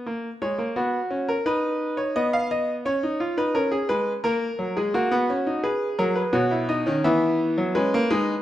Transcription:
<<
  \new Staff \with { instrumentName = "Grand piano" } { \time 4/4 \key b \major \tempo 4 = 86 << { r8 cis''8 fis'8. ais'16 b'8. cis''16 dis''16 eis''16 dis''8 | cis''8. b'16 ais'16 gis'16 b'8 ais'8. gis'16 fis'4 | b'8 ais'16 b'16 cis''8 dis''8 e''4 b'4 | } \\ { ais8 gis16 ais16 b8 cis'8 dis'4 b4 | cis'16 dis'16 eis'16 dis'16 cis'8 gis8 ais8 fis16 gis16 ais16 b16 cis'16 dis'16 | gis'4 fis'16 e'16 dis'16 cis'16 b4 cis'8 dis'8 | } >> }
  \new Staff \with { instrumentName = "Grand piano" } { \clef bass \time 4/4 \key b \major r1 | r1 | r8 fis8 b,8. dis16 e8. fis16 gis16 ais16 gis8 | }
>>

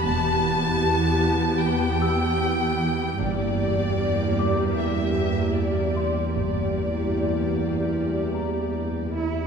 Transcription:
<<
  \new Staff \with { instrumentName = "Celesta" } { \time 4/4 \key g \mixolydian \tempo 4 = 76 r2 r8 e'''4.~ | e'''4. <d'' d'''>2 c'''8~ | c'''2~ c'''8 bes''4. | }
  \new Staff \with { instrumentName = "Violin section" } { \time 4/4 \key g \mixolydian a''2 g''2 | d''2 e''4 d''4 | d''2.~ d''8 r8 | }
  \new Staff \with { instrumentName = "Viola section" } { \time 4/4 \key g \mixolydian <b g'>1 | <bes g'>1 | <bes g'>2.~ <bes g'>8 e'8 | }
  \new Staff \with { instrumentName = "Cello section" } { \clef bass \time 4/4 \key g \mixolydian e,1 | g,1 | g,2.~ g,8 e'8 | }
  \new Staff \with { instrumentName = "Synth drone" } { \clef bass \time 4/4 \key g \mixolydian e,1 | e,1 | e,1 | }
  \new Staff \with { instrumentName = "Double bass section" } { \clef bass \time 4/4 \key g \mixolydian e,,4 r2. | g,,4 r2. | g,,4 r2. | }
>>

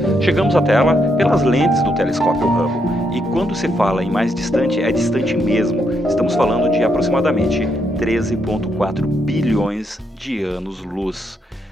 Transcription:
<<
  \new Staff \with { instrumentName = "Felt piano" } { \time 3/4 \key bes \major \tempo 4 = 75 << { d''8 f''8 ees''8 f''8 g''8. a''16 | bes''2 r8 c''8 | \tuplet 3/2 { d''8 c''8 d''8 c''8 ees''8 f''8 ees''8 d''8 c''8 } | d''4 r2 | } \\ { bes'4. r4. | d''2 r8 ees'8 | \tuplet 3/2 { f'8 ees'8 f'8 f'8 g'8 a'8 bes'8 f'8 ees'8 } | fis'4 r2 | } >> }
  \new Staff \with { instrumentName = "Felt piano" } { \clef bass \time 3/4 \key bes \major g,8 d8 bes8 d8 bes8 d'8 | bes,8 f8 bes8 f8 bes8 d''8 | bes,8 f8 d'8 f8 d'8 f8 | d,8 fis8 a,8 fis8 d8 fis8 | }
>>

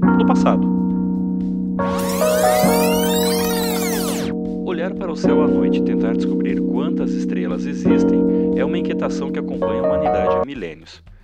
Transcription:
\new Staff \with { instrumentName = "Tine electric piano" } { \time 6/8 \key b \major \tempo 4. = 46 << { r2 <ais' cis''>8 <b' dis''>16 <dis'' fis''>16~ | <dis'' fis''>16 r2 r8. | r2. | r2 <ais' cis''>16 dis''16 <dis'' fis''>16 <ais' cis''>16 | } \\ { <fis b cis' dis' ais'>2. | <fis ais cis' dis' ais'>2. | <fis b cis' dis' ais'>2. | <fis ais cis' dis' ais'>2. | } >> }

